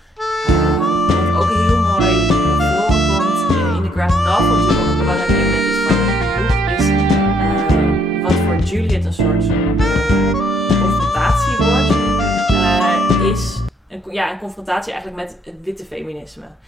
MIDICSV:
0, 0, Header, 1, 7, 480
1, 0, Start_track
1, 0, Key_signature, -1, "minor"
1, 0, Tempo, 600000
1, 394, Time_signature, 4, 2, 24, 8
1, 10949, End_track
2, 0, Start_track
2, 0, Title_t, "Harmonica"
2, 0, Program_c, 0, 22
2, 156, Note_on_c, 0, 69, 75
2, 603, Note_off_c, 0, 69, 0
2, 644, Note_on_c, 0, 74, 81
2, 1087, Note_off_c, 0, 74, 0
2, 1124, Note_on_c, 0, 74, 90
2, 1567, Note_off_c, 0, 74, 0
2, 1604, Note_on_c, 0, 76, 90
2, 1823, Note_off_c, 0, 76, 0
2, 1846, Note_on_c, 0, 74, 94
2, 2064, Note_off_c, 0, 74, 0
2, 2080, Note_on_c, 0, 77, 93
2, 2301, Note_off_c, 0, 77, 0
2, 2327, Note_on_c, 0, 76, 103
2, 2545, Note_off_c, 0, 76, 0
2, 2557, Note_on_c, 0, 74, 78
2, 3004, Note_off_c, 0, 74, 0
2, 3286, Note_on_c, 0, 74, 109
2, 3771, Note_on_c, 0, 69, 89
2, 3783, Note_off_c, 0, 74, 0
2, 3960, Note_off_c, 0, 69, 0
2, 3960, Note_on_c, 0, 69, 59
2, 4009, Note_on_c, 0, 70, 90
2, 4021, Note_off_c, 0, 69, 0
2, 5442, Note_off_c, 0, 70, 0
2, 7843, Note_on_c, 0, 70, 79
2, 8239, Note_off_c, 0, 70, 0
2, 8271, Note_on_c, 0, 73, 56
2, 8325, Note_on_c, 0, 74, 83
2, 8337, Note_off_c, 0, 73, 0
2, 8794, Note_off_c, 0, 74, 0
2, 8799, Note_on_c, 0, 74, 91
2, 9119, Note_off_c, 0, 74, 0
2, 9119, Note_on_c, 0, 73, 91
2, 9288, Note_on_c, 0, 76, 99
2, 9300, Note_off_c, 0, 73, 0
2, 9516, Note_off_c, 0, 76, 0
2, 9521, Note_on_c, 0, 74, 89
2, 9759, Note_on_c, 0, 77, 88
2, 9771, Note_off_c, 0, 74, 0
2, 9999, Note_on_c, 0, 76, 96
2, 10011, Note_off_c, 0, 77, 0
2, 10237, Note_off_c, 0, 76, 0
2, 10245, Note_on_c, 0, 74, 78
2, 10565, Note_off_c, 0, 74, 0
2, 10565, Note_on_c, 0, 73, 78
2, 10689, Note_off_c, 0, 73, 0
2, 10949, End_track
3, 0, Start_track
3, 0, Title_t, "Electric slide guitar"
3, 0, Program_c, 1, 29
3, 4726, Note_on_c, 1, 72, 82
3, 4848, Note_off_c, 1, 72, 0
3, 4865, Note_on_c, 1, 67, 83
3, 4962, Note_off_c, 1, 67, 0
3, 4967, Note_on_c, 1, 65, 77
3, 5089, Note_off_c, 1, 65, 0
3, 5102, Note_on_c, 1, 72, 76
3, 5198, Note_on_c, 1, 67, 78
3, 5200, Note_off_c, 1, 72, 0
3, 5324, Note_off_c, 1, 67, 0
3, 5336, Note_on_c, 1, 65, 76
3, 5437, Note_off_c, 1, 65, 0
3, 5440, Note_on_c, 1, 67, 87
3, 6846, Note_off_c, 1, 67, 0
3, 10949, End_track
4, 0, Start_track
4, 0, Title_t, "Reed electric piano"
4, 0, Program_c, 2, 4
4, 385, Note_on_c, 2, 53, 73
4, 389, Note_on_c, 2, 57, 72
4, 394, Note_on_c, 2, 62, 70
4, 397, Note_on_c, 2, 65, 87
4, 1080, Note_off_c, 2, 53, 0
4, 1082, Note_off_c, 2, 57, 0
4, 1085, Note_off_c, 2, 62, 0
4, 1086, Note_off_c, 2, 65, 0
4, 1581, Note_on_c, 2, 53, 60
4, 1586, Note_on_c, 2, 57, 63
4, 1590, Note_on_c, 2, 62, 60
4, 1597, Note_on_c, 2, 65, 75
4, 2107, Note_off_c, 2, 53, 0
4, 2110, Note_off_c, 2, 57, 0
4, 2111, Note_off_c, 2, 62, 0
4, 2115, Note_off_c, 2, 65, 0
4, 2310, Note_on_c, 2, 53, 61
4, 2312, Note_on_c, 2, 57, 61
4, 2316, Note_on_c, 2, 62, 56
4, 2320, Note_on_c, 2, 65, 73
4, 3003, Note_off_c, 2, 53, 0
4, 3004, Note_off_c, 2, 57, 0
4, 3006, Note_off_c, 2, 62, 0
4, 3008, Note_off_c, 2, 65, 0
4, 3511, Note_on_c, 2, 53, 62
4, 3515, Note_on_c, 2, 57, 59
4, 3520, Note_on_c, 2, 62, 63
4, 3522, Note_on_c, 2, 65, 75
4, 4032, Note_off_c, 2, 53, 0
4, 4034, Note_off_c, 2, 57, 0
4, 4037, Note_off_c, 2, 62, 0
4, 4038, Note_off_c, 2, 65, 0
4, 4224, Note_on_c, 2, 55, 63
4, 4231, Note_on_c, 2, 58, 59
4, 4234, Note_on_c, 2, 62, 57
4, 4239, Note_on_c, 2, 67, 77
4, 4920, Note_off_c, 2, 55, 0
4, 4924, Note_off_c, 2, 58, 0
4, 4925, Note_off_c, 2, 62, 0
4, 4928, Note_off_c, 2, 67, 0
4, 5430, Note_on_c, 2, 55, 76
4, 5432, Note_on_c, 2, 58, 68
4, 5438, Note_on_c, 2, 62, 70
4, 5444, Note_on_c, 2, 67, 84
4, 5952, Note_off_c, 2, 55, 0
4, 5953, Note_off_c, 2, 58, 0
4, 5956, Note_off_c, 2, 62, 0
4, 5959, Note_off_c, 2, 67, 0
4, 6152, Note_on_c, 2, 53, 77
4, 6158, Note_on_c, 2, 57, 69
4, 6163, Note_on_c, 2, 62, 70
4, 6164, Note_on_c, 2, 65, 82
4, 6844, Note_off_c, 2, 53, 0
4, 6847, Note_off_c, 2, 57, 0
4, 6850, Note_off_c, 2, 62, 0
4, 6850, Note_off_c, 2, 65, 0
4, 7349, Note_on_c, 2, 53, 76
4, 7356, Note_on_c, 2, 57, 72
4, 7357, Note_on_c, 2, 62, 69
4, 7363, Note_on_c, 2, 64, 82
4, 7871, Note_off_c, 2, 53, 0
4, 7874, Note_off_c, 2, 57, 0
4, 7875, Note_off_c, 2, 62, 0
4, 7878, Note_off_c, 2, 64, 0
4, 8078, Note_on_c, 2, 55, 64
4, 8084, Note_on_c, 2, 58, 56
4, 8088, Note_on_c, 2, 62, 56
4, 8093, Note_on_c, 2, 67, 68
4, 8767, Note_off_c, 2, 55, 0
4, 8770, Note_off_c, 2, 58, 0
4, 8772, Note_off_c, 2, 62, 0
4, 8775, Note_off_c, 2, 67, 0
4, 9273, Note_on_c, 2, 55, 69
4, 9276, Note_on_c, 2, 58, 57
4, 9280, Note_on_c, 2, 62, 59
4, 9287, Note_on_c, 2, 69, 72
4, 9793, Note_off_c, 2, 55, 0
4, 9795, Note_off_c, 2, 58, 0
4, 9797, Note_off_c, 2, 62, 0
4, 9800, Note_off_c, 2, 69, 0
4, 9996, Note_on_c, 2, 55, 66
4, 10004, Note_on_c, 2, 58, 62
4, 10008, Note_on_c, 2, 62, 59
4, 10013, Note_on_c, 2, 67, 67
4, 10686, Note_off_c, 2, 55, 0
4, 10690, Note_off_c, 2, 58, 0
4, 10693, Note_off_c, 2, 62, 0
4, 10695, Note_off_c, 2, 67, 0
4, 10949, End_track
5, 0, Start_track
5, 0, Title_t, "Clean electric guitar"
5, 0, Program_c, 3, 27
5, 390, Note_on_c, 3, 50, 69
5, 392, Note_on_c, 3, 53, 72
5, 398, Note_on_c, 3, 57, 74
5, 400, Note_on_c, 3, 62, 76
5, 545, Note_off_c, 3, 50, 0
5, 546, Note_off_c, 3, 53, 0
5, 549, Note_off_c, 3, 57, 0
5, 550, Note_off_c, 3, 62, 0
5, 869, Note_on_c, 3, 50, 63
5, 874, Note_on_c, 3, 53, 68
5, 878, Note_on_c, 3, 57, 73
5, 881, Note_on_c, 3, 62, 75
5, 1024, Note_off_c, 3, 50, 0
5, 1027, Note_off_c, 3, 53, 0
5, 1029, Note_off_c, 3, 57, 0
5, 1030, Note_off_c, 3, 62, 0
5, 1588, Note_on_c, 3, 62, 48
5, 1597, Note_on_c, 3, 57, 47
5, 1604, Note_on_c, 3, 53, 38
5, 1744, Note_off_c, 3, 62, 0
5, 1749, Note_off_c, 3, 57, 0
5, 1752, Note_off_c, 3, 53, 0
5, 1830, Note_on_c, 3, 50, 74
5, 1833, Note_on_c, 3, 53, 78
5, 1837, Note_on_c, 3, 57, 81
5, 1841, Note_on_c, 3, 62, 79
5, 1985, Note_off_c, 3, 50, 0
5, 1987, Note_off_c, 3, 53, 0
5, 1989, Note_off_c, 3, 57, 0
5, 1991, Note_off_c, 3, 62, 0
5, 2073, Note_on_c, 3, 62, 52
5, 2083, Note_on_c, 3, 57, 40
5, 2091, Note_on_c, 3, 53, 36
5, 2227, Note_off_c, 3, 62, 0
5, 2232, Note_off_c, 3, 57, 0
5, 2236, Note_off_c, 3, 53, 0
5, 2794, Note_on_c, 3, 50, 61
5, 2800, Note_on_c, 3, 53, 74
5, 2803, Note_on_c, 3, 57, 73
5, 2806, Note_on_c, 3, 62, 86
5, 2947, Note_off_c, 3, 50, 0
5, 2951, Note_off_c, 3, 53, 0
5, 2952, Note_off_c, 3, 57, 0
5, 2954, Note_off_c, 3, 62, 0
5, 3512, Note_on_c, 3, 62, 53
5, 3519, Note_on_c, 3, 57, 44
5, 3527, Note_on_c, 3, 53, 43
5, 3667, Note_off_c, 3, 62, 0
5, 3670, Note_off_c, 3, 57, 0
5, 3674, Note_off_c, 3, 53, 0
5, 3752, Note_on_c, 3, 50, 73
5, 3755, Note_on_c, 3, 53, 83
5, 3758, Note_on_c, 3, 57, 81
5, 3761, Note_on_c, 3, 62, 83
5, 3907, Note_off_c, 3, 50, 0
5, 3908, Note_off_c, 3, 53, 0
5, 3910, Note_off_c, 3, 57, 0
5, 3911, Note_off_c, 3, 62, 0
5, 3990, Note_on_c, 3, 62, 49
5, 4000, Note_on_c, 3, 57, 42
5, 4007, Note_on_c, 3, 53, 41
5, 4146, Note_off_c, 3, 62, 0
5, 4151, Note_off_c, 3, 57, 0
5, 4154, Note_off_c, 3, 53, 0
5, 4228, Note_on_c, 3, 43, 68
5, 4233, Note_on_c, 3, 55, 69
5, 4238, Note_on_c, 3, 58, 67
5, 4239, Note_on_c, 3, 62, 70
5, 4385, Note_off_c, 3, 43, 0
5, 4387, Note_off_c, 3, 55, 0
5, 4390, Note_off_c, 3, 58, 0
5, 4390, Note_off_c, 3, 62, 0
5, 4715, Note_on_c, 3, 43, 74
5, 4718, Note_on_c, 3, 55, 80
5, 4722, Note_on_c, 3, 58, 85
5, 4724, Note_on_c, 3, 62, 92
5, 4868, Note_off_c, 3, 43, 0
5, 4870, Note_off_c, 3, 55, 0
5, 4872, Note_off_c, 3, 58, 0
5, 4873, Note_off_c, 3, 62, 0
5, 5432, Note_on_c, 3, 62, 60
5, 5441, Note_on_c, 3, 58, 50
5, 5449, Note_on_c, 3, 55, 46
5, 5587, Note_off_c, 3, 62, 0
5, 5592, Note_off_c, 3, 58, 0
5, 5595, Note_off_c, 3, 55, 0
5, 5673, Note_on_c, 3, 43, 82
5, 5677, Note_on_c, 3, 55, 89
5, 5682, Note_on_c, 3, 58, 93
5, 5684, Note_on_c, 3, 62, 93
5, 5827, Note_off_c, 3, 43, 0
5, 5830, Note_off_c, 3, 55, 0
5, 5832, Note_off_c, 3, 58, 0
5, 5833, Note_off_c, 3, 62, 0
5, 5913, Note_on_c, 3, 62, 53
5, 5923, Note_on_c, 3, 58, 41
5, 5930, Note_on_c, 3, 55, 44
5, 6068, Note_off_c, 3, 62, 0
5, 6072, Note_off_c, 3, 58, 0
5, 6076, Note_off_c, 3, 55, 0
5, 6154, Note_on_c, 3, 50, 64
5, 6159, Note_on_c, 3, 53, 78
5, 6162, Note_on_c, 3, 57, 85
5, 6164, Note_on_c, 3, 62, 87
5, 6308, Note_off_c, 3, 50, 0
5, 6310, Note_off_c, 3, 53, 0
5, 6312, Note_off_c, 3, 57, 0
5, 6313, Note_off_c, 3, 62, 0
5, 6638, Note_on_c, 3, 50, 77
5, 6641, Note_on_c, 3, 53, 79
5, 6646, Note_on_c, 3, 57, 80
5, 6649, Note_on_c, 3, 62, 88
5, 6790, Note_off_c, 3, 50, 0
5, 6791, Note_off_c, 3, 53, 0
5, 6794, Note_off_c, 3, 57, 0
5, 6795, Note_off_c, 3, 62, 0
5, 7354, Note_on_c, 3, 62, 56
5, 7364, Note_on_c, 3, 57, 49
5, 7372, Note_on_c, 3, 53, 45
5, 7508, Note_off_c, 3, 62, 0
5, 7513, Note_off_c, 3, 57, 0
5, 7517, Note_off_c, 3, 53, 0
5, 7595, Note_on_c, 3, 50, 85
5, 7601, Note_on_c, 3, 53, 75
5, 7602, Note_on_c, 3, 57, 94
5, 7606, Note_on_c, 3, 62, 92
5, 7748, Note_off_c, 3, 50, 0
5, 7751, Note_off_c, 3, 53, 0
5, 7752, Note_off_c, 3, 57, 0
5, 7754, Note_off_c, 3, 62, 0
5, 7834, Note_on_c, 3, 62, 41
5, 7843, Note_on_c, 3, 57, 43
5, 7850, Note_on_c, 3, 53, 33
5, 7988, Note_off_c, 3, 62, 0
5, 7992, Note_off_c, 3, 57, 0
5, 7996, Note_off_c, 3, 53, 0
5, 8075, Note_on_c, 3, 43, 64
5, 8078, Note_on_c, 3, 55, 60
5, 8082, Note_on_c, 3, 58, 67
5, 8087, Note_on_c, 3, 62, 66
5, 8228, Note_off_c, 3, 43, 0
5, 8230, Note_off_c, 3, 55, 0
5, 8232, Note_off_c, 3, 58, 0
5, 8234, Note_off_c, 3, 62, 0
5, 8554, Note_on_c, 3, 43, 64
5, 8558, Note_on_c, 3, 55, 70
5, 8561, Note_on_c, 3, 58, 69
5, 8564, Note_on_c, 3, 62, 80
5, 8708, Note_off_c, 3, 43, 0
5, 8710, Note_off_c, 3, 55, 0
5, 8711, Note_off_c, 3, 58, 0
5, 8713, Note_off_c, 3, 62, 0
5, 9274, Note_on_c, 3, 62, 51
5, 9282, Note_on_c, 3, 58, 44
5, 9289, Note_on_c, 3, 55, 37
5, 9428, Note_off_c, 3, 62, 0
5, 9432, Note_off_c, 3, 58, 0
5, 9435, Note_off_c, 3, 55, 0
5, 9516, Note_on_c, 3, 43, 73
5, 9518, Note_on_c, 3, 55, 76
5, 9522, Note_on_c, 3, 58, 75
5, 9526, Note_on_c, 3, 62, 72
5, 9669, Note_off_c, 3, 43, 0
5, 9670, Note_off_c, 3, 55, 0
5, 9672, Note_off_c, 3, 58, 0
5, 9674, Note_off_c, 3, 62, 0
5, 9756, Note_on_c, 3, 62, 45
5, 9764, Note_on_c, 3, 58, 43
5, 9773, Note_on_c, 3, 55, 40
5, 9909, Note_off_c, 3, 62, 0
5, 9913, Note_off_c, 3, 58, 0
5, 9917, Note_off_c, 3, 55, 0
5, 10476, Note_on_c, 3, 43, 71
5, 10481, Note_on_c, 3, 55, 74
5, 10484, Note_on_c, 3, 58, 70
5, 10487, Note_on_c, 3, 62, 79
5, 10629, Note_off_c, 3, 43, 0
5, 10631, Note_off_c, 3, 55, 0
5, 10633, Note_off_c, 3, 58, 0
5, 10634, Note_off_c, 3, 62, 0
5, 10949, End_track
6, 0, Start_track
6, 0, Title_t, "Fingered electric bass"
6, 0, Program_c, 4, 33
6, 391, Note_on_c, 4, 38, 83
6, 585, Note_off_c, 4, 38, 0
6, 865, Note_on_c, 4, 41, 85
6, 1168, Note_off_c, 4, 41, 0
6, 1240, Note_on_c, 4, 41, 76
6, 1523, Note_off_c, 4, 41, 0
6, 1590, Note_on_c, 4, 33, 81
6, 1891, Note_off_c, 4, 33, 0
6, 1958, Note_on_c, 4, 38, 73
6, 2155, Note_off_c, 4, 38, 0
6, 2314, Note_on_c, 4, 38, 84
6, 2508, Note_off_c, 4, 38, 0
6, 2791, Note_on_c, 4, 41, 87
6, 3092, Note_off_c, 4, 41, 0
6, 3164, Note_on_c, 4, 41, 78
6, 3446, Note_off_c, 4, 41, 0
6, 3514, Note_on_c, 4, 33, 80
6, 3814, Note_off_c, 4, 33, 0
6, 3883, Note_on_c, 4, 38, 70
6, 4078, Note_off_c, 4, 38, 0
6, 4234, Note_on_c, 4, 31, 83
6, 4428, Note_off_c, 4, 31, 0
6, 4713, Note_on_c, 4, 34, 91
6, 5013, Note_off_c, 4, 34, 0
6, 5083, Note_on_c, 4, 34, 77
6, 5366, Note_off_c, 4, 34, 0
6, 5432, Note_on_c, 4, 38, 78
6, 5733, Note_off_c, 4, 38, 0
6, 5805, Note_on_c, 4, 33, 77
6, 5999, Note_off_c, 4, 33, 0
6, 6154, Note_on_c, 4, 38, 79
6, 6348, Note_off_c, 4, 38, 0
6, 6628, Note_on_c, 4, 41, 88
6, 6930, Note_off_c, 4, 41, 0
6, 6997, Note_on_c, 4, 41, 77
6, 7282, Note_off_c, 4, 41, 0
6, 7352, Note_on_c, 4, 33, 78
6, 7652, Note_off_c, 4, 33, 0
6, 7724, Note_on_c, 4, 32, 71
6, 7919, Note_off_c, 4, 32, 0
6, 8074, Note_on_c, 4, 31, 86
6, 8268, Note_off_c, 4, 31, 0
6, 8552, Note_on_c, 4, 34, 85
6, 8853, Note_off_c, 4, 34, 0
6, 8924, Note_on_c, 4, 34, 74
6, 9206, Note_off_c, 4, 34, 0
6, 9274, Note_on_c, 4, 38, 79
6, 9574, Note_off_c, 4, 38, 0
6, 9648, Note_on_c, 4, 31, 81
6, 9841, Note_off_c, 4, 31, 0
6, 9992, Note_on_c, 4, 31, 80
6, 10187, Note_off_c, 4, 31, 0
6, 10472, Note_on_c, 4, 34, 96
6, 10773, Note_off_c, 4, 34, 0
6, 10846, Note_on_c, 4, 34, 74
6, 10949, Note_off_c, 4, 34, 0
6, 10949, End_track
7, 0, Start_track
7, 0, Title_t, "Drums"
7, 390, Note_on_c, 9, 42, 61
7, 391, Note_on_c, 9, 36, 99
7, 470, Note_off_c, 9, 42, 0
7, 471, Note_off_c, 9, 36, 0
7, 870, Note_on_c, 9, 42, 54
7, 878, Note_on_c, 9, 38, 99
7, 950, Note_off_c, 9, 42, 0
7, 958, Note_off_c, 9, 38, 0
7, 1121, Note_on_c, 9, 38, 29
7, 1201, Note_off_c, 9, 38, 0
7, 1352, Note_on_c, 9, 36, 95
7, 1352, Note_on_c, 9, 42, 54
7, 1432, Note_off_c, 9, 36, 0
7, 1432, Note_off_c, 9, 42, 0
7, 1832, Note_on_c, 9, 42, 56
7, 1840, Note_on_c, 9, 38, 93
7, 1912, Note_off_c, 9, 42, 0
7, 1920, Note_off_c, 9, 38, 0
7, 2313, Note_on_c, 9, 36, 97
7, 2313, Note_on_c, 9, 42, 60
7, 2393, Note_off_c, 9, 36, 0
7, 2393, Note_off_c, 9, 42, 0
7, 2795, Note_on_c, 9, 42, 57
7, 2803, Note_on_c, 9, 38, 100
7, 2875, Note_off_c, 9, 42, 0
7, 2883, Note_off_c, 9, 38, 0
7, 3275, Note_on_c, 9, 42, 50
7, 3276, Note_on_c, 9, 36, 94
7, 3355, Note_off_c, 9, 42, 0
7, 3356, Note_off_c, 9, 36, 0
7, 3658, Note_on_c, 9, 38, 30
7, 3738, Note_off_c, 9, 38, 0
7, 3757, Note_on_c, 9, 42, 51
7, 3765, Note_on_c, 9, 38, 103
7, 3837, Note_off_c, 9, 42, 0
7, 3845, Note_off_c, 9, 38, 0
7, 4135, Note_on_c, 9, 38, 28
7, 4215, Note_off_c, 9, 38, 0
7, 4234, Note_on_c, 9, 42, 58
7, 4235, Note_on_c, 9, 36, 95
7, 4314, Note_off_c, 9, 42, 0
7, 4315, Note_off_c, 9, 36, 0
7, 4717, Note_on_c, 9, 42, 59
7, 4725, Note_on_c, 9, 38, 108
7, 4797, Note_off_c, 9, 42, 0
7, 4805, Note_off_c, 9, 38, 0
7, 4965, Note_on_c, 9, 38, 30
7, 5045, Note_off_c, 9, 38, 0
7, 5196, Note_on_c, 9, 36, 94
7, 5198, Note_on_c, 9, 42, 52
7, 5276, Note_off_c, 9, 36, 0
7, 5278, Note_off_c, 9, 42, 0
7, 5579, Note_on_c, 9, 38, 29
7, 5659, Note_off_c, 9, 38, 0
7, 5676, Note_on_c, 9, 42, 57
7, 5684, Note_on_c, 9, 38, 92
7, 5756, Note_off_c, 9, 42, 0
7, 5764, Note_off_c, 9, 38, 0
7, 6056, Note_on_c, 9, 38, 29
7, 6136, Note_off_c, 9, 38, 0
7, 6156, Note_on_c, 9, 36, 100
7, 6158, Note_on_c, 9, 42, 59
7, 6236, Note_off_c, 9, 36, 0
7, 6238, Note_off_c, 9, 42, 0
7, 6637, Note_on_c, 9, 42, 57
7, 6645, Note_on_c, 9, 38, 104
7, 6717, Note_off_c, 9, 42, 0
7, 6725, Note_off_c, 9, 38, 0
7, 6875, Note_on_c, 9, 36, 73
7, 6882, Note_on_c, 9, 38, 29
7, 6955, Note_off_c, 9, 36, 0
7, 6962, Note_off_c, 9, 38, 0
7, 7116, Note_on_c, 9, 36, 92
7, 7116, Note_on_c, 9, 42, 54
7, 7196, Note_off_c, 9, 36, 0
7, 7196, Note_off_c, 9, 42, 0
7, 7598, Note_on_c, 9, 48, 53
7, 7678, Note_off_c, 9, 48, 0
7, 7835, Note_on_c, 9, 36, 78
7, 7915, Note_off_c, 9, 36, 0
7, 7967, Note_on_c, 9, 43, 79
7, 8047, Note_off_c, 9, 43, 0
7, 8075, Note_on_c, 9, 42, 55
7, 8076, Note_on_c, 9, 36, 103
7, 8155, Note_off_c, 9, 42, 0
7, 8156, Note_off_c, 9, 36, 0
7, 8557, Note_on_c, 9, 42, 55
7, 8565, Note_on_c, 9, 38, 100
7, 8637, Note_off_c, 9, 42, 0
7, 8645, Note_off_c, 9, 38, 0
7, 8807, Note_on_c, 9, 38, 29
7, 8887, Note_off_c, 9, 38, 0
7, 9036, Note_on_c, 9, 36, 89
7, 9037, Note_on_c, 9, 42, 56
7, 9116, Note_off_c, 9, 36, 0
7, 9117, Note_off_c, 9, 42, 0
7, 9516, Note_on_c, 9, 42, 55
7, 9524, Note_on_c, 9, 38, 98
7, 9596, Note_off_c, 9, 42, 0
7, 9604, Note_off_c, 9, 38, 0
7, 9895, Note_on_c, 9, 38, 30
7, 9975, Note_off_c, 9, 38, 0
7, 9995, Note_on_c, 9, 42, 60
7, 9996, Note_on_c, 9, 36, 95
7, 10075, Note_off_c, 9, 42, 0
7, 10076, Note_off_c, 9, 36, 0
7, 10475, Note_on_c, 9, 42, 60
7, 10483, Note_on_c, 9, 38, 101
7, 10555, Note_off_c, 9, 42, 0
7, 10563, Note_off_c, 9, 38, 0
7, 10949, End_track
0, 0, End_of_file